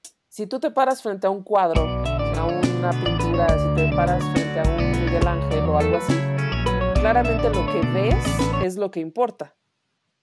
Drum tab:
HH |x-----x-----|x-x-x-x-x-x-|x-x-x-x-x-x-|x-x-x-x-x-x-|
SD |------------|------o-----|------o-----|------o-----|
T1 |------------|------------|------------|------------|
BD |------------|o-----------|o-------o---|o-----------|

HH |x-x-x-------|
SD |---------oo-|
T1 |------o-----|
BD |o-------o---|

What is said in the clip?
si tú te paras frente a un cuadro, a una pintura, si te paras frente a un Miguel Ángel o algo así, claramente lo que ves es lo que importa.